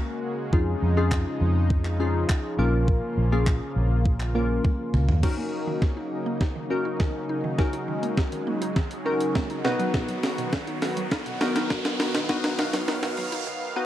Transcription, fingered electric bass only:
0.53 0.73 F2 loud
0.82 1.24 F2 medium
1.41 2.24 F2 medium
2.59 3.00 A#1 loud
3.17 3.59 A#1 medium
3.76 4.59 A#1 medium
4.94 5.07 C#2 medium
5.09 5.22 D#2 medium

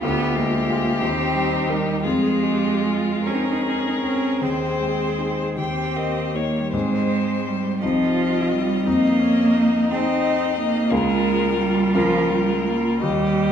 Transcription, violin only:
0.03 2.00 G4 medium
2.04 3.28 F4 medium
3.27 4.42 G#4 soft
4.42 5.48 C5 medium
5.58 5.98 G5 soft
5.97 6.37 D#5 soft
6.35 6.72 C#5 soft
6.73 7.78 C5 soft
7.83 8.85 D#5 soft
8.87 9.90 D#5 medium
9.92 10.93 D#5 medium
10.92 11.94 A#4 medium
11.95 13.01 A#4 medium
13.02 13.52 D#5 soft

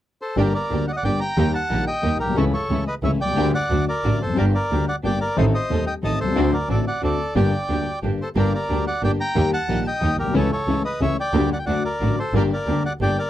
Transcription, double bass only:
0.37 0.51 G1 medium
0.71 0.85 D2 medium
1.04 1.18 G1 medium
1.37 1.51 D#2 medium
1.71 1.84 A#1 medium
2.03 2.17 D#2 medium
2.19 2.36 B1 soft
2.36 2.50 C#2 medium
2.70 2.83 C#2 medium
3.03 3.17 C#2 medium
3.20 3.36 C2 soft
3.36 3.50 D2 medium
3.70 3.84 D2 medium
4.04 4.18 A1 medium
4.21 4.36 F1 soft
4.37 4.51 G1 medium
4.71 4.85 D2 medium
5.05 5.19 G1 medium
5.38 5.51 A1 medium
5.71 5.84 D#2 medium
6.04 6.17 A1 medium
6.20 6.36 C2 medium
6.37 6.50 D2 medium
6.70 6.83 A1 medium
7.03 7.16 D2 medium
7.36 7.49 G1 medium
7.70 7.83 D2 medium
8.03 8.17 G1 medium
8.36 8.50 G1 medium
8.70 8.84 D2 medium
9.03 9.17 G1 medium
9.36 9.50 D#2 medium
9.69 9.83 A#1 medium
10.02 10.15 D#2 medium
10.18 10.33 B1 soft
10.34 10.48 C#2 medium
10.67 10.81 C#2 medium
11.00 11.14 C#2 medium
11.34 11.48 D2 medium
11.67 11.81 D2 medium
12.01 12.15 A1 medium
12.33 12.48 G1 medium
12.67 12.81 D2 medium
13.01 13.15 G1 medium

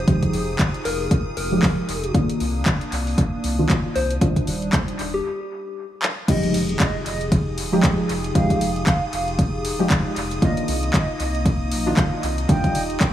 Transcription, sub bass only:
0.34 0.56 F1 loud
0.85 1.07 F1 medium
1.37 1.59 F1 medium
1.89 2.11 F1 loud
2.40 2.63 C2 loud
2.92 3.14 C2 medium
3.44 3.66 C2 medium
3.96 4.18 C2 loud
4.47 4.70 D#1 loud
4.99 5.21 D#1 medium
6.54 6.76 F1 loud
7.06 7.59 F1 medium
7.58 7.80 D#1 medium
8.09 8.32 F1 medium
8.61 8.83 F1 loud
9.13 9.66 F1 medium
9.65 9.87 D#1 loud
10.16 10.39 F1 medium
10.68 10.90 C2 loud
11.20 11.73 C2 medium
11.71 11.94 A#1 loud
12.23 12.45 C2 medium
12.75 12.97 D#1 loud

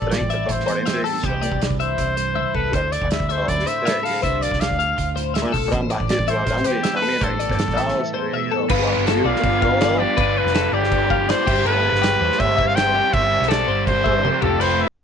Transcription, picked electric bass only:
0.02 0.17 A1 medium
0.20 0.43 A1 medium
0.49 0.64 A1 medium
1.24 1.46 C2 medium
1.51 1.67 B1 medium
1.71 1.93 C2 medium
1.98 2.44 C2 medium
2.54 2.70 C2 medium
2.73 2.96 D2 loud
3.02 3.17 D2 medium
3.20 3.43 D2 medium
3.48 3.64 D2 medium
4.23 4.46 C2 medium
4.51 4.66 C2 medium
4.70 4.93 D2 loud
4.98 5.43 D2 medium
5.54 5.69 B1 medium
5.72 5.95 A1 loud
6.00 6.15 A1 medium
6.19 6.42 A1 loud
6.47 6.62 A1 loud
7.21 7.44 A1 loud
7.49 7.65 G1 medium
7.68 7.91 A1 medium
8.70 8.93 G1 loud
8.97 9.20 G1 medium
9.25 9.33 B1 loud
9.43 10.04 G1 loud
10.18 10.40 G1 loud
10.44 10.67 F1 medium
10.72 11.33 G1 loud
11.47 11.62 G1 medium
11.65 11.88 G1 loud
11.93 12.15 G1 loud
12.21 12.28 E2 loud
12.40 13.00 G1 loud
13.13 13.36 G1 loud
13.40 13.63 B1 medium
13.68 14.28 G1 loud
14.42 14.57 F1 medium
14.60 14.83 F1 loud

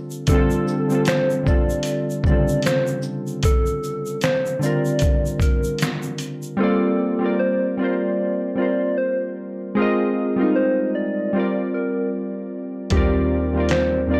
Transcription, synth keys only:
0.00 0.28 D3 medium
0.00 0.29 G3 medium
0.00 0.30 C4 medium
0.00 0.30 F4 medium
0.00 0.30 A4 medium
0.28 0.71 D3 medium
0.28 0.71 G3 medium
0.28 0.72 C4 medium
0.33 0.73 F4 medium
0.33 0.74 A4 loud
0.88 1.31 D3 medium
0.88 1.32 G3 medium
0.88 1.33 C4 medium
0.93 1.34 F4 medium
0.93 1.34 A4 medium
1.43 2.04 D3 medium
1.43 2.05 G3 medium
1.43 2.05 C4 medium
1.48 2.06 F4 medium
1.48 2.07 A4 medium
2.25 2.33 C#3 medium
2.25 3.40 G3 medium
2.25 3.40 C4 medium
2.30 3.42 D3 medium
2.30 3.41 F4 medium
2.30 3.42 A4 medium
4.59 5.74 D3 medium
4.59 5.75 G3 medium
4.59 5.76 C4 medium
4.64 5.77 F4 medium
4.64 5.78 A#4 medium
6.57 7.01 G3 loud
6.57 7.02 C4 medium
6.57 7.03 F4 medium
6.62 7.03 A#3 medium
6.62 7.04 D5 loud
7.19 7.62 G3 medium
7.19 7.63 C4 medium
7.19 7.64 F4 medium
7.24 7.65 A#4 medium
7.24 7.66 D5 medium
7.77 8.37 G3 medium
7.77 8.38 C4 medium
7.77 8.38 F4 medium
7.82 8.39 A#4 medium
7.82 8.40 C5 medium
8.55 9.42 G3 medium
8.55 9.42 C4 medium
8.55 9.43 F4 medium
8.60 9.44 A#4 medium
8.60 9.45 C5 medium
9.75 10.18 G#3 loud
9.75 10.19 C4 medium
9.75 10.20 F4 loud
9.80 10.20 A#4 medium
9.80 10.21 D#5 loud
10.36 11.32 G3 medium
10.36 11.33 C4 medium
10.36 11.34 F4 medium
10.41 11.36 D#4 medium
10.41 11.35 A#4 medium
11.33 12.61 G3 medium
11.33 12.61 C4 medium
11.33 12.62 F4 medium
11.38 12.63 A#4 medium
11.38 12.64 D5 medium
12.90 13.33 D#2 loud
12.90 13.34 G3 medium
12.90 13.35 C4 medium
12.94 13.36 F4 medium
12.94 13.36 A#4 medium
12.94 13.37 D5 loud
13.53 13.95 D#2 medium
13.53 13.96 G3 medium
13.53 13.97 C4 medium
13.57 13.97 F4 medium
13.57 13.98 A#4 medium
13.57 13.99 D5 medium
14.07 14.19 D#2 medium
14.07 14.19 G3 medium
14.07 14.19 C4 medium
14.11 14.19 F4 medium
14.11 14.19 A#4 medium
14.11 14.19 D5 medium

